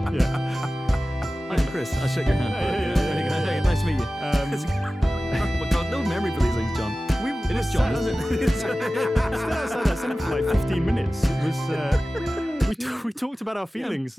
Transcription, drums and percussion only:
0.03 floor tom
0.20 kick, snare, clap, tambourine
0.55 tambourine
0.89 kick, clap, floor tom, tambourine
1.23 floor tom, tambourine
1.57 kick, snare, clap, tambourine
1.92 floor tom, tambourine
2.26 kick, floor tom, tambourine
2.61 floor tom
2.79 floor tom
2.96 kick, snare, clap, tambourine
3.30 tambourine
3.64 kick, clap, floor tom, tambourine
3.99 floor tom, tambourine
4.32 kick, snare, clap, tambourine
4.67 floor tom, tambourine
5.02 kick, floor tom, tambourine
5.37 floor tom
5.54 floor tom
5.71 kick, snare, clap, tambourine
6.05 tambourine
6.40 kick, clap, floor tom, tambourine
6.75 floor tom, tambourine
7.09 kick, snare, clap, tambourine
7.43 floor tom, tambourine
7.78 kick, floor tom, tambourine
8.13 floor tom
8.30 floor tom
8.47 kick, snare, clap, tambourine
8.82 tambourine
9.16 kick, clap, floor tom, tambourine
9.51 floor tom, tambourine
9.85 kick, snare, clap, tambourine
10.20 floor tom, tambourine
10.54 kick, floor tom, tambourine
10.88 floor tom
11.06 floor tom
11.22 kick, snare, clap, tambourine
11.57 tambourine
11.92 kick, clap, floor tom, tambourine
12.26 floor tom, tambourine
12.60 kick, snare, clap, tambourine

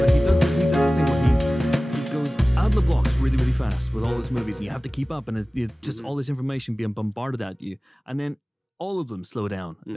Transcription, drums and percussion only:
0.07 kick, ride, shaker
0.27 shaker
0.41 snare, ride, shaker
0.60 ride
0.73 ride, shaker
0.93 shaker
1.06 ride, shaker
1.26 kick
1.39 ride, shaker
1.59 snare, shaker
1.73 snare, ride, shaker
1.92 snare, triangle
2.06 ride, shaker
2.25 ride, triangle, shaker
2.39 kick, ride
2.72 ride
2.91 ride
3.05 snare, ride
3.38 snare, ride
3.71 ride
4.04 kick, ride
4.24 snare
4.37 snare, ride
4.57 snare
4.70 ride
4.89 kick
5.03 kick, ride
5.36 kick, ride
5.68 snare, ride
5.88 ride
6.02 ride
6.34 ride
6.54 kick
6.67 ride
6.88 snare
7.01 snare, ride
7.21 snare
7.34 ride
7.53 ride

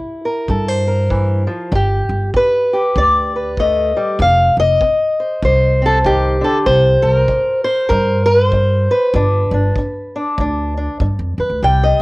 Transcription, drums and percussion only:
0.48 kick
1.10 kick
1.72 kick
2.34 kick
2.96 kick
3.57 kick
4.19 kick
4.81 kick
5.43 kick
6.05 kick
6.66 kick
7.28 kick
7.90 kick
8.52 kick
9.14 kick
9.76 kick
10.38 kick
11.00 kick

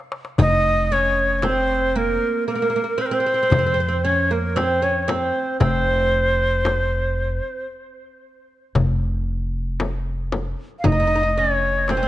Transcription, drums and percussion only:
0.12 darbuka tek
0.25 darbuka ka
0.38 darbuka dum, frame drum
1.42 darbuka tek, frame drum
1.95 darbuka ka
3.51 darbuka dum, frame drum
4.57 darbuka tek, frame drum
5.08 darbuka tek, frame drum
5.61 frame drum, darbuka dum
6.65 darbuka tek, frame drum
7.18 darbuka ka
8.75 frame drum, darbuka dum
9.80 darbuka tek, frame drum
10.32 darbuka tek, frame drum
10.84 frame drum, darbuka dum
11.37 darbuka ka
11.88 darbuka tek, frame drum

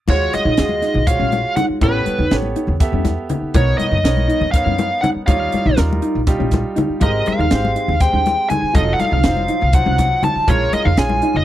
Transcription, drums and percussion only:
0.08 kick, crash, muted conga, low conga
0.21 low conga
0.33 snare, closed hi-hat, high conga
0.57 snare, closed hi-hat
0.69 muted conga, high conga, low conga
0.82 snare, closed hi-hat, low conga
0.94 low conga
1.07 kick, closed hi-hat
1.20 high conga
1.32 closed hi-hat, muted conga, low conga
1.56 snare, closed hi-hat, high conga, low conga
1.81 kick, closed hi-hat, muted conga, low conga
1.94 low conga
2.06 closed hi-hat, high conga
2.18 low conga
2.31 snare, closed hi-hat
2.42 muted conga, low conga
2.55 closed hi-hat, low conga
2.67 low conga
2.80 kick, snare, closed hi-hat
2.92 high conga
3.05 kick, snare, closed hi-hat, muted conga, low conga
3.29 closed hi-hat, low conga
3.54 kick, closed hi-hat, muted conga, low conga
3.79 closed hi-hat, high conga
3.92 low conga
4.05 snare, closed hi-hat
4.17 muted conga, high conga, low conga
4.29 closed hi-hat, low conga
4.41 low conga
4.54 kick, snare, closed hi-hat
4.66 high conga
4.78 closed hi-hat, muted conga, low conga
5.03 closed hi-hat, high conga, low conga
5.28 kick, closed hi-hat, muted conga
5.52 closed hi-hat, high conga
5.68 low conga
5.77 snare, closed hi-hat
5.93 muted conga, high conga, low conga
6.02 closed hi-hat
6.27 kick, snare, closed hi-hat
6.42 high conga, low conga
6.51 kick, snare, closed hi-hat, muted conga
6.76 closed hi-hat, high conga, low conga
6.90 low conga
7.01 kick, closed hi-hat, muted conga, low conga
7.16 low conga
7.26 closed hi-hat, high conga
7.41 low conga
7.51 snare, closed hi-hat
7.65 muted conga, high conga, low conga
7.76 closed hi-hat
7.89 low conga
8.00 kick, snare, closed hi-hat
8.15 high conga
8.26 snare, closed hi-hat, muted conga, low conga
8.50 closed hi-hat, high conga, low conga
8.75 kick, closed hi-hat, muted conga, low conga
9.00 snare, closed hi-hat, high conga
9.13 low conga
9.23 snare, closed hi-hat
9.37 muted conga, high conga, low conga
9.48 closed hi-hat, low conga
9.62 low conga
9.73 kick, closed hi-hat
9.86 high conga
9.98 kick, snare, closed hi-hat, muted conga, low conga
10.23 closed hi-hat, high conga, low conga
10.48 kick, closed hi-hat, muted conga, low conga
10.62 low conga
10.73 closed hi-hat, high conga
10.85 low conga
10.97 snare, closed hi-hat
11.09 muted conga, high conga, low conga
11.22 closed hi-hat, low conga
11.36 low conga

